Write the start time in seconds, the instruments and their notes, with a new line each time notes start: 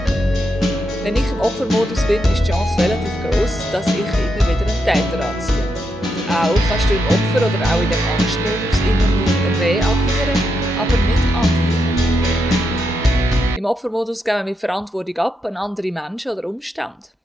0.05 fingered electric bass F#1, clean electric guitar F#2, string section F#3 E4 A4, overdriven electric guitar C#5, felt piano D#5, kick, closed hi-hat
0.34 clean electric guitar C#3, closed hi-hat
0.61 clean electric guitar E3, felt piano C#5, snare, closed hi-hat
0.88 clean electric guitar C#4, closed hi-hat
1.15 clean electric guitar A3, felt piano A4, kick, closed hi-hat
1.42 clean electric guitar E3, felt piano C#5, closed hi-hat
1.70 clean electric guitar A3, snare, closed hi-hat
1.97 clean electric guitar C#4, felt piano C#5, overdriven electric guitar D#5, kick, closed hi-hat
2.24 fingered electric bass E1, clean electric guitar E2, string section D#3 G#4, felt piano B4, overdriven electric guitar E5, kick, closed hi-hat
2.50 clean electric guitar B2, overdriven electric guitar G#5, closed hi-hat
2.78 clean electric guitar D#3, felt piano E5, overdriven electric guitar F#5, snare, closed hi-hat
3.05 clean electric guitar B3, closed hi-hat
3.32 clean electric guitar G#3, felt piano D#5, overdriven electric guitar E5, kick, closed hi-hat
3.59 clean electric guitar D#3, felt piano C#5, closed hi-hat
3.85 clean electric guitar G#3, snare, closed hi-hat
4.12 clean electric guitar B3, felt piano B4, overdriven electric guitar D#5, kick, closed hi-hat
4.39 fingered electric bass B1, clean electric guitar B2, string section F#3 E4 B4, overdriven electric guitar E5, felt piano D#6, kick, closed hi-hat
4.67 clean electric guitar E3, closed hi-hat
4.94 clean electric guitar E3, felt piano C#5, snare, closed hi-hat
5.21 clean electric guitar E4, closed hi-hat
5.48 clean electric guitar B3, felt piano B4, kick, closed hi-hat
5.75 clean electric guitar E3, felt piano C#5, closed hi-hat
6.02 clean electric guitar B3, snare
6.16 snare
6.29 clean electric guitar E4, felt piano C#5, snare
6.43 snare
6.55 fingered electric bass A1, distorted electric guitar A2 E3 A3, clean electric guitar A2, string section A3 C#4 B4, felt piano B4, kick, crash
6.83 clean electric guitar B3, kick, closed hi-hat
7.10 fingered electric bass A2, clean electric guitar C#4, felt piano E5, snare, closed hi-hat
7.37 clean electric guitar E3, closed hi-hat
7.64 fingered electric bass A1, clean electric guitar B3, felt piano D#5, closed hi-hat
7.91 distorted electric guitar A2 E3 A3, clean electric guitar C#4, felt piano C#5, closed hi-hat
8.17 distorted electric guitar A2 E3 A3, clean electric guitar E3, snare, closed hi-hat
8.46 clean electric guitar C#4, felt piano B4, closed hi-hat
8.71 fingered electric bass F#1, distorted electric guitar F#2 C#3 F#3, clean electric guitar F#3, string section F#3 E4 A4, felt piano D#5, kick, closed hi-hat
9.00 clean electric guitar A3, kick, closed hi-hat
9.26 fingered electric bass F#2, clean electric guitar C#4, felt piano C#5, snare, closed hi-hat
9.54 clean electric guitar F#3, closed hi-hat
9.80 fingered electric bass F#1, clean electric guitar A3, felt piano A4, closed hi-hat
10.07 distorted electric guitar F#2 C#3 F#3, clean electric guitar C#4, felt piano C#5, closed hi-hat
10.34 distorted electric guitar F#2 C#3 F#3, clean electric guitar F#3, snare, closed hi-hat
10.62 clean electric guitar C#4, felt piano C#5, closed hi-hat
10.88 fingered electric bass E1, distorted electric guitar E2 B2, clean electric guitar E2, string section E3 B3 G#4, felt piano B4, kick, closed hi-hat
10.92 distorted electric guitar E3
11.16 clean electric guitar B3, kick, closed hi-hat
11.42 fingered electric bass E2, felt piano E5, snare, closed hi-hat
11.70 clean electric guitar E3, closed hi-hat
11.96 fingered electric bass E1, clean electric guitar B3, felt piano D#5, closed hi-hat
12.22 distorted electric guitar B2 E3, clean electric guitar D#4, felt piano C#5, closed hi-hat
12.26 distorted electric guitar E2
12.50 distorted electric guitar E2 B2 E3, clean electric guitar E3, snare, closed hi-hat
12.77 clean electric guitar D#4, felt piano B4, closed hi-hat
13.03 fingered electric bass B1, distorted electric guitar B2 F#3, clean electric guitar B2, string section F#3 E4 B4, felt piano E5, kick, closed hi-hat
13.07 distorted electric guitar B3
13.31 clean electric guitar B3, kick, closed hi-hat